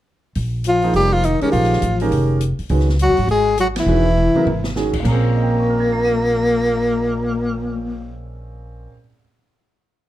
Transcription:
0.35 upright bass A#1, open hi-hat
0.64 trombone F3, closed hi-hat
0.68 tenor saxophone F4
0.82 grand piano F3 A#3 D#4 G#4 C5, open hi-hat
0.93 upright bass F1, trombone G3, tenor saxophone G4, open hi-hat
1.13 trombone F3, tenor saxophone F4
1.23 trombone D#3, tenor saxophone D#4, closed hi-hat
1.41 trombone C#3, grand piano D#3 G#3 C#4 G4 A#4, tenor saxophone C#4, muted upright bass stroke, open hi-hat
1.52 upright bass A#1, trombone F3, tenor saxophone F4, open hi-hat
1.64 snare
1.73 snare
1.82 upright bass A1, closed hi-hat
2.00 grand piano D#3 G#3 C#4 G4 A#4, open hi-hat
2.11 upright bass F1, open hi-hat
2.41 closed hi-hat
2.59 muted upright bass stroke, open hi-hat
2.69 upright bass C#2, grand piano D#3 G#3 C#4 F#4 B4, open hi-hat
2.80 snare
2.89 snare
2.99 trombone F#3, tenor saxophone F#4, closed hi-hat
3.09 upright bass E2
3.17 upright bass G#2, open hi-hat
3.27 upright bass G#1, trombone G#3, tenor saxophone G#4, open hi-hat
3.58 trombone F#3, tenor saxophone F#4, closed hi-hat
3.76 trombone E3, tenor saxophone E4, snare, ride
3.86 upright bass E1, grand piano D#3 G#3 C#4 F#4 B4
4.17 mid tom
4.34 grand piano C#3 F#3 B3 E4 A#4, muted upright bass stroke, mid tom
4.46 upright bass G#1, mid tom
4.64 snare
4.76 grand piano D#3 G#3 C#4 F#4 G#4, snare
4.93 kick, crash
5.00 grand piano A#2 A#3
5.04 upright bass A#1, trombone A#2, tenor saxophone A#3, grand piano C#4, kick, crash
5.09 grand piano C4 G#4
5.23 cymbal swell
5.35 grand piano D#5
5.42 grand piano G5
5.51 grand piano A#5
5.59 grand piano C#6
5.70 grand piano F6
5.80 grand piano G#6
5.92 grand piano C7
6.05 grand piano D#7

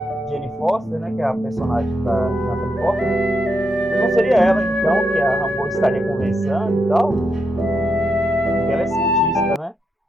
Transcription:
Already playing: grand piano D2 A2 A3 A4 D5, flute F#5
0.10 grand piano D5
0.35 grand piano A4
0.59 grand piano A3
0.83 grand piano A2
1.08 grand piano A3
1.34 grand piano A2
1.57 grand piano E1 E2
2.06 grand piano G3 F#4 B4, flute B4
2.77 flute D5
2.99 grand piano G3 F#4 B4, flute E5
3.46 flute D5
3.91 grand piano G3 F#4 B4
4.36 grand piano A1 A2, flute C#5
4.82 grand piano G3 F#4 A4 B4
5.74 grand piano G3 F#4 A4 B4
6.19 grand piano G2
6.65 grand piano G3 F#4 A4 B4
7.10 grand piano E1 E2
7.56 grand piano G3 E4 B4 D5, flute E5
8.45 grand piano G3 E4 B4 D5
8.90 flute A5
9.35 grand piano G3 E4 B4 D5, flute G5

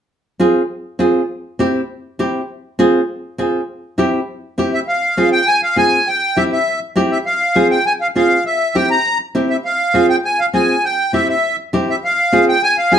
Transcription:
0.39 nylon-string guitar C4 F4 G#4
0.99 nylon-string guitar C4 F4 G#4
1.59 nylon-string guitar C4 E4 G4
2.19 nylon-string guitar C4 E4 G4
2.79 nylon-string guitar C4 F4 G#4
3.38 nylon-string guitar C4 F4 G#4
3.98 nylon-string guitar C4 E4 G4
4.58 nylon-string guitar C4 E4 G4
4.73 accordion E5
4.88 accordion F5
5.17 nylon-string guitar C4 F4 G#4
5.32 accordion G5
5.47 accordion G#5
5.63 accordion F5
5.76 nylon-string guitar C4 F4 G#4, accordion G#5
6.07 accordion G5
6.36 nylon-string guitar C4 E4 G4, accordion E5
6.52 accordion E5
6.96 nylon-string guitar C4 E4 G4
7.11 accordion E5
7.26 accordion F5
7.55 nylon-string guitar C4 F4 G#4
7.71 accordion G5
7.86 accordion G#5
8.01 accordion F5
8.16 nylon-string guitar C4 F4 G#4, accordion F5
8.46 accordion E5
8.75 nylon-string guitar C4 E4 G4, accordion G5
8.90 accordion A#5
9.35 nylon-string guitar C4 E4 G4
9.50 accordion E5
9.65 accordion F5
9.94 nylon-string guitar C4 F4 G#4
10.09 accordion G5
10.25 accordion G#5
10.39 accordion F5
10.53 nylon-string guitar C4 F4 G#4, accordion G#5
10.85 accordion G5
11.13 nylon-string guitar C4 E4 G4, accordion E5
11.29 accordion E5
11.73 nylon-string guitar C4 E4 G4
11.90 accordion E5
12.04 accordion F5
12.32 nylon-string guitar C4 F4 G#4
12.49 accordion G5
12.63 accordion G#5
12.78 accordion F5
12.92 nylon-string guitar C4 F4 G#4, accordion G#5

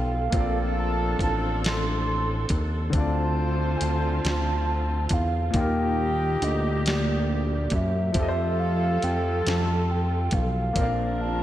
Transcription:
Already playing: analog synth bass B1, grand piano F3 C4 G4 A4 C5, string section F3 F4 A4, soft synth lead F5
0.30 analog synth bass A#1, grand piano F3 A#3 C4, horn section A3 F4 A4, string section C4 D4 A4, kick, closed hi-hat
0.36 grand piano F4 A4 D5
0.80 soft synth lead A5
1.19 analog synth bass A1, soft synth lead A5, kick, closed hi-hat
1.64 soft synth lead C6, snare, closed hi-hat
2.49 analog synth bass D#2, kick, closed hi-hat
2.90 analog synth bass D2, grand piano D3 C4, string section D3 C4, horn section F4 A4 C5, kick, closed hi-hat
2.94 grand piano D4 F4, string section F4, soft synth lead A5
3.00 grand piano D5
3.76 soft synth lead G#5
3.81 analog synth bass D2, soft synth lead A5, closed hi-hat
4.25 analog synth bass D2, snare, closed hi-hat
5.09 analog synth bass E2, kick, closed hi-hat
5.13 soft synth lead F5
5.50 analog synth bass D#2, grand piano A#2 A#3, horn section G3 D#4, kick, closed hi-hat
5.54 string section A#2 A#3 G4, grand piano F4 G4, horn section G4, soft synth lead G5
5.60 grand piano A#4
6.42 analog synth bass D2, soft synth lead D#5, closed hi-hat
6.86 soft synth lead D5, snare, closed hi-hat
7.70 analog synth bass F#2, soft synth lead E5, kick, closed hi-hat
8.12 analog synth bass F2, grand piano F3 C4, string section F3 F4 A4, horn section A3 F4 A4, kick, closed hi-hat
8.17 grand piano G4 A4
8.22 grand piano D#5
8.28 grand piano C5
8.60 soft synth lead F5
9.03 analog synth bass F2, soft synth lead G5, closed hi-hat
9.47 analog synth bass F2, soft synth lead A5, snare, closed hi-hat
9.91 soft synth lead G5
10.31 analog synth bass B1, soft synth lead F5, kick, closed hi-hat
10.73 analog synth bass A#1, grand piano F3 A#3 C4, string section A#3 C4 D4, horn section A#3 F4 A#4, kick, closed hi-hat
10.79 grand piano A#4 D5
10.83 grand piano F5
11.21 soft synth lead A5

